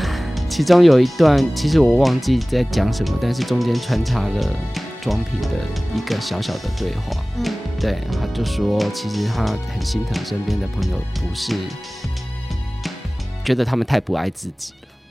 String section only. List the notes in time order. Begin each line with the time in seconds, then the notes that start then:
Already playing: F#4 G#4 G#5
0.05 B5
2.40 F#4 E5 F#5 A5
8.12 B3 F#4 F#5 G#5
10.83 B5
13.19 F#4 E5 F#5 A5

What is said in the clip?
其中有一段，其实我忘记在讲什么，但是中间穿插了庄平的一个小小的对话。嗯，对，他就说，其实他很心疼身边的朋友，不是觉得他们太不爱自己了。